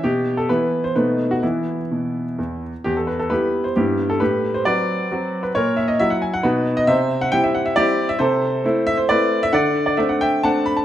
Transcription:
<<
  \new Staff \with { instrumentName = "Grand piano" } { \time 3/4 \key e \minor \tempo 4 = 134 g'8. a'16 b'8. c''16 b'8. fis'16 | e'2~ e'8 r8 | g'16 a'16 b'16 a'16 <g' b'>8. c''16 <e' g'>8. a'16 | <g' b'>8. c''16 <b' d''>4.~ <b' d''>16 b'16 |
<ais' cis''>8 e''16 dis''16 e''16 fis''16 gis''16 fis''16 <fis' b'>8. dis''16 | <c'' e''>8. fis''16 g''16 e''16 fis''16 e''16 <g' d''>8. e''16 | \key a \dorian <a' c''>4. e''16 c''16 <b' d''>8. e''16 | <d'' fis''>8. d''16 e''16 fis''16 <e'' g''>8 <fis'' a''>8 b''16 a''16 | }
  \new Staff \with { instrumentName = "Grand piano" } { \time 3/4 \key e \minor b,4 <e b e'>4 <b, a b dis'>4 | <e b>4 b,4 e,4 | e,4 <g b e'>4 <g, g b>4 | a,4 <fis c' fis'>4 <fis c' fis'>4 |
ais,4 <fis e' fis'>4 <b, b dis'>4 | c4 <g c' e'>4 <g c' e'>4 | \key a \dorian c4 <a c' e'>4 <a c' e'>4 | d4 <a c' d'>4 <a c' d'>4 | }
>>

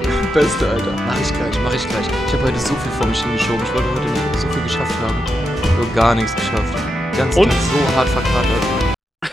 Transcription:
<<
  \new Staff \with { instrumentName = "Clean electric guitar" } { \time 4/4 \key c \lydian \tempo 4 = 161 g'4 c''8 b'8 d''4 a'4 | d''8 a'4 g'8 b'8 a'8 b'4 | a'4 d''8 c''8 d''4 a'4 | d''8 a'4 g'8 b'8 a'8 b'4 |
g'4 c''8 b'8 d''4 a'4 | c''4 e''4 b'8 c''4 b'8 | }
  \new Staff \with { instrumentName = "Trumpet" } { \time 4/4 \key c \lydian r2 r8 e'8 d'8 d'8 | b'8 a'8 g'8 b'4 fis'4 g'8 | a'4. b'8 c''8 a'8 g'8. r16 | r1 |
r1 | g'8 a'8 b'4 c''8 a'8 g'8 b'8 | }
  \new Staff \with { instrumentName = "Overdriven electric guitar" } { \time 4/4 \key c \lydian r1 | r1 | r1 | r1 |
r1 | <e g c' e'>8 <g c' e'>8 <e g c' e'>8 <g c' e'>4 <g c' e'>8 <e g c' e'>8 <e g b e'>8 | }
  \new Staff \with { instrumentName = "Clean electric guitar" } { \time 4/4 \key c \lydian << { <e c' e'>8 e'8 c'8 r8 d'8 b4. | r8 b16 d'16 b2 d'8 b8 | r8 d'8 c'2 d'8 <e b d'>8 | d'8 b2 d'8 b8 r8 |
r8 e'8 c'8 r8 b16 d'16 b4. | r1 | } \\ { c4. g,4. g,8 fis,8 | e,4. e4 b,4. | d4. fis4 d4 e,8~ | e,4 e4 b,4. e,8 |
c4. e,4. e4~ | e1 | } >> }
  \new Staff \with { instrumentName = "Fingered electric bass" } { \clef bass \time 4/4 \key c \lydian c,16 r16 c,16 r16 a,,16 r16 g,,8 fis,,16 g,8. d,4 | e,,8 e,,16 r16 e,,8 e,,8 d,16 d,8 b,,8 d,16 r16 c,16 | d,16 r16 d,16 r16 a,,16 r16 c,8 c,16 d8. d,8 e,8~ | e,8 e,16 r16 e,8 e,8 d,16 d8 b,,8 d,16 r16 b,,16 |
c,16 r16 c,16 r16 g,16 r16 e,8 d,16 e8. fis,8 e,8 | e,8 r16 e,16 e,16 r16 b,,16 r16 e,8 r8 g,16 b,,16 e,8 | }
  \new DrumStaff \with { instrumentName = "Drums" } \drummode { \time 4/4 <bd cymr>8 cymr8 <cymr sn>8 <bd cymr>8 cymr8 cymr8 <cymr sn>16 bd16 cymr8 | <bd cymr>8 cymr8 <cymr sn>8 <bd cymr>8 <bd cymr>8 cymr8 <cymr sn>8 cymr8 | <bd cymr>8 cymr8 <cymr sn>8 cymr8 <bd cymr>8 cymr16 sn16 <cymr sn>8 <bd cymr>8 | cymr8 cymr8 <cymr sn>8 <bd cymr>8 <bd cymr>8 cymr16 sn16 <cymr sn>8 <cymr sn>8 |
<bd cymr>8 cymr8 <cymr sn>8 <bd cymr>8 sn4 sn8 bd8 | <cymc bd>8 hho8 <hho sn>8 <hho bd>8 <hho bd>8 <hho bd>16 sn16 <hho sn>8 <hho bd>8 | }
>>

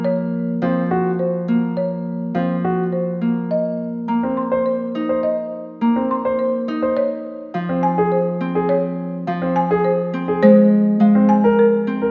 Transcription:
<<
  \new Staff \with { instrumentName = "Marimba" } { \time 3/4 \key ees \mixolydian \tempo 4 = 104 des''16 r8. f''16 r8. c''16 r8. | des''16 r8. f''16 r8. c''16 r8. | ees''16 r8. bes''16 r16 c'''16 r16 c''16 r8. | ees''16 r8. bes''16 r16 c'''16 r16 c''16 r8. |
des''16 r8. f''16 r16 aes''16 r16 c''16 r8. | des''16 r8. f''16 r16 aes''16 r16 c''16 r8. | c''16 r8. f''16 r16 aes''16 r16 bes'16 r8. | }
  \new Staff \with { instrumentName = "Grand piano" } { \time 3/4 \key ees \mixolydian r4 c'16 r16 ges'16 r4 r16 | r4 c'16 r16 ges'16 r4 r16 | r4 r16 c'16 r16 c''16 r8. c''16 | r4 r16 c'16 r16 c''16 r8. c''16 |
r4 r16 c'16 r16 aes'16 r8. aes'16 | r4 r16 c'16 r16 aes'16 r8. aes'16 | r4 r16 c'16 r16 bes'16 r8. bes'16 | }
  \new Staff \with { instrumentName = "Harp" } { \time 3/4 \key ees \mixolydian <f bes>4 f4. bes8~ | bes4 f4. bes8~ | bes4 bes4. ees'8~ | ees'4 bes4. ees'8 |
r4 f4. c'8~ | c'4 f4. c'8 | aes4 aes4. c'8 | }
>>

